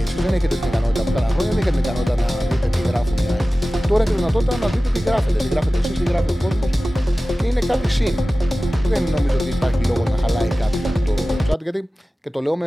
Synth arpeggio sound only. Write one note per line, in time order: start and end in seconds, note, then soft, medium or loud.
0.18 0.26 F3 medium
0.29 0.32 C4 medium
0.51 0.57 F3 medium
0.63 0.68 F4 medium
0.73 0.82 F3 medium
0.95 1.04 F3 medium
1.07 1.10 C4 medium
1.29 1.35 F3 medium
1.40 1.46 F4 medium
1.51 1.59 F3 medium
1.74 1.82 F3 medium
1.84 1.88 C4 medium
2.07 2.12 F3 medium
2.18 2.23 F4 medium
2.29 2.37 F3 medium
2.51 2.60 F3 medium
2.63 2.66 C4 medium
2.85 2.90 F3 medium
2.95 3.01 F4 medium
3.07 3.15 F3 medium
3.29 3.37 F3 medium
3.40 3.43 C4 medium
3.62 3.68 F3 medium
3.74 3.79 F4 medium
3.84 3.93 F3 medium
4.07 4.10 F3 medium
4.18 4.26 F3 medium
4.40 4.46 F3 medium
4.51 4.57 F3 medium
4.63 4.68 F3 loud
4.73 4.82 F3 medium
4.96 5.04 F3 medium
5.07 5.10 C4 medium
5.29 5.35 F3 medium
5.40 5.46 C4 medium
5.51 5.59 F3 medium
5.74 5.82 F3 medium
5.84 5.88 C4 medium
6.07 6.12 F3 medium
6.18 6.23 C4 medium
6.29 6.37 F3 medium
6.51 6.60 F3 medium
6.62 6.66 C4 medium
6.85 6.90 F3 medium
6.95 7.01 C4 medium
7.07 7.15 F3 medium
7.29 7.37 F3 medium
7.40 7.43 C4 medium
7.62 7.68 F3 medium
7.74 7.79 C4 medium
7.84 7.93 F3 medium
8.07 8.15 F3 medium
8.18 8.21 C4 medium
8.40 8.46 F3 medium
8.51 8.57 C4 medium
8.63 8.71 F3 medium
8.85 8.93 F3 medium
8.96 8.99 C4 medium
9.18 9.23 F3 medium
9.29 9.35 C4 medium
9.40 9.49 F3 medium
9.62 9.71 F3 medium
9.74 9.77 C4 medium
9.96 10.01 F3 medium
10.07 10.12 C4 medium
10.18 10.26 F3 medium
10.40 10.48 F3 medium
10.51 10.55 C4 medium
10.73 10.79 F3 medium
10.85 10.90 C4 medium
10.96 11.04 F3 medium
11.18 11.26 F3 medium
11.29 11.32 C4 medium